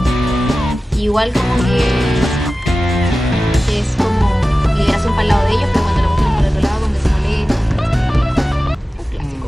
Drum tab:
CC |----------------|----------------|x---x---x---x---|x---x---x---x---|
HH |x-x-x-x-x-x-x-x-|x-x-x-x-x-x-----|----------------|----------------|
SD |----o-------o---|----o-------o---|----oo------o---|----o-------o---|
T2 |----------------|--------------o-|----------------|----------------|
FT |----------------|---------------o|----------------|----------------|
BD |o-------o-------|o-------o-------|o-----o-o-o-----|o-----o-o-o-----|

CC |x---x---x---x---|
HH |----------------|
SD |----o-------o---|
T2 |----------------|
FT |----------------|
BD |o-----o-o-o-----|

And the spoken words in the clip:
Y, igual como que es como liberación para el lado de ellos, pero cuando la cuestión es para el otro lado, como que se molestan, ¿cachai? Es como un clásico.